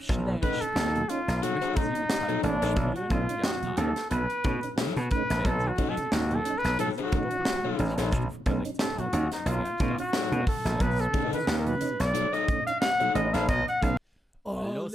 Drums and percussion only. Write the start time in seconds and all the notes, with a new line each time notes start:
0.09 kick, closed hi-hat
0.43 kick, closed hi-hat
0.62 closed hi-hat
0.76 snare
0.95 closed hi-hat
1.09 closed hi-hat
1.28 snare, closed hi-hat
1.43 closed hi-hat
1.62 closed hi-hat
1.76 kick, closed hi-hat
1.95 closed hi-hat
2.10 snare
2.29 closed hi-hat
2.43 closed hi-hat
2.62 closed hi-hat
2.76 kick, closed hi-hat
2.96 closed hi-hat
3.10 kick, closed hi-hat
3.29 closed hi-hat
3.44 snare
3.63 closed hi-hat
3.77 closed hi-hat
3.96 snare, closed hi-hat
4.11 closed hi-hat
4.30 closed hi-hat
4.44 kick, closed hi-hat
4.63 closed hi-hat
4.78 snare
4.97 closed hi-hat
5.11 kick, closed hi-hat
5.30 snare, closed hi-hat
5.45 kick, closed hi-hat
5.78 kick, closed hi-hat
5.97 closed hi-hat
6.12 snare
6.31 closed hi-hat
6.45 closed hi-hat
6.65 snare, closed hi-hat
6.79 closed hi-hat
6.98 closed hi-hat
7.12 kick, closed hi-hat
7.31 closed hi-hat
7.45 snare
7.79 closed hi-hat
7.98 snare, closed hi-hat
8.12 kick, closed hi-hat
8.46 kick, closed hi-hat
8.65 closed hi-hat
8.79 snare
8.98 closed hi-hat
9.13 closed hi-hat
9.32 snare, closed hi-hat
9.46 closed hi-hat
9.65 closed hi-hat
9.80 kick, closed hi-hat
9.98 closed hi-hat
10.13 snare
10.32 closed hi-hat
10.47 kick, open hi-hat
10.66 snare, closed hi-hat
10.80 kick, closed hi-hat
10.99 closed hi-hat
11.14 kick, closed hi-hat
11.33 closed hi-hat
11.47 snare
11.67 closed hi-hat
11.81 closed hi-hat
12.00 snare, closed hi-hat
12.15 closed hi-hat
12.34 closed hi-hat
12.48 kick, closed hi-hat
12.67 closed hi-hat
12.82 snare
13.00 closed hi-hat
13.15 closed hi-hat
13.34 snare, closed hi-hat
13.49 kick, closed hi-hat
13.68 closed hi-hat
13.82 kick, closed hi-hat